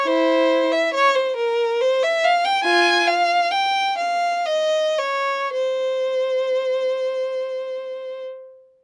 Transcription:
0.06 E4 C5
0.72 E5
0.94 C#5
1.15 C5
1.36 A#4
1.81 C5
2.03 E5
2.24 F5
2.45 G5
2.63 F4 G#5
3.07 F5
3.50 G5
3.97 F5
4.45 D#5
4.99 C#5
5.54 C5

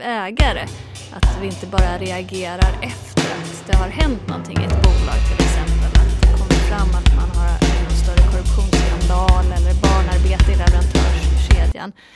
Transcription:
0.40 kick, closed hi-hat
0.67 closed hi-hat
0.95 closed hi-hat
1.23 kick, closed hi-hat
1.51 closed hi-hat
1.78 kick, closed hi-hat
2.06 closed hi-hat
2.34 closed hi-hat
2.62 kick, closed hi-hat
2.89 closed hi-hat
3.17 snare, closed hi-hat
3.45 closed hi-hat
3.73 kick, closed hi-hat
4.00 kick, closed hi-hat
4.28 high tom
4.56 mid tom
4.70 floor tom
4.84 A1, kick, crash
4.98 closed hi-hat
5.12 A1, closed hi-hat
5.26 closed hi-hat
5.40 A1, snare
5.53 closed hi-hat
5.67 A1, closed hi-hat
5.82 closed hi-hat
5.95 A1, kick, closed hi-hat
6.09 closed hi-hat
6.23 A1, kick, closed hi-hat
6.37 closed hi-hat
6.51 A1, snare
6.64 closed hi-hat
6.78 A1, closed hi-hat
6.92 closed hi-hat
7.06 A1, kick, closed hi-hat
7.20 closed hi-hat
7.34 A1, closed hi-hat
7.48 closed hi-hat
7.62 A1, snare
7.76 closed hi-hat
7.90 A1, closed hi-hat
8.04 closed hi-hat
8.17 A1, kick, closed hi-hat
8.31 closed hi-hat
8.45 A1, closed hi-hat
8.59 closed hi-hat
8.73 A1, snare
8.87 closed hi-hat
9.01 A1, closed hi-hat
9.15 closed hi-hat
9.29 C2, kick, closed hi-hat
9.42 closed hi-hat
9.56 C2, closed hi-hat
9.70 closed hi-hat
9.84 C2, snare
9.98 closed hi-hat
10.12 C2, closed hi-hat
10.26 closed hi-hat
10.40 C2, kick, closed hi-hat
10.53 closed hi-hat
10.67 C2, kick, closed hi-hat
10.81 closed hi-hat
10.95 C2, snare
11.09 closed hi-hat
11.23 C2, closed hi-hat
11.37 closed hi-hat
11.51 C2, kick, closed hi-hat
11.64 closed hi-hat

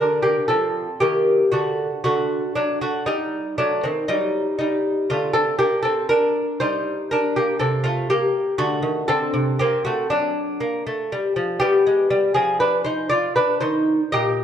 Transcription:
Already playing: A#4
0.00 D3 D4
0.22 A#3 G4
0.48 F3 C4 A4
1.00 D#3 A#3 G4
1.52 D3 A3 F#4
2.04 D3 A3 F#4
2.55 F#3 D4
2.81 A3 F#4
3.06 G3 D#4
3.58 F#3 A3 D4
3.84 D#3 C4
4.08 F#3 G3 D#4
4.59 G3 D#4
5.10 D3 A3 F4
5.33 C4 A4
5.59 A#3 G4
5.83 C4 A4
6.09 D4 A#4
6.60 G3 D#4 C5
7.11 D4 A#4
7.36 A#3 G4
7.59 C3 C4 A4
7.84 A3 F4
8.10 A#3 G4
8.58 D3 A3 F#4
8.82 D#3
9.08 D3 C4 A4
9.34 C3
9.59 A#3 C4 G4
9.85 A3 F#4
10.10 F#3 D4
10.60 A#3
10.87 A3
11.12 G3
11.36 F3
11.60 G3 B3 G4
11.87 G#3
12.10 G3
12.34 F3 C4 G#4
12.60 D4 B4
12.84 D#4 C5
13.09 F4 D5
13.36 D4 B4
13.60 D#3 D#4 C5
14.12 A#2 G4 D#5

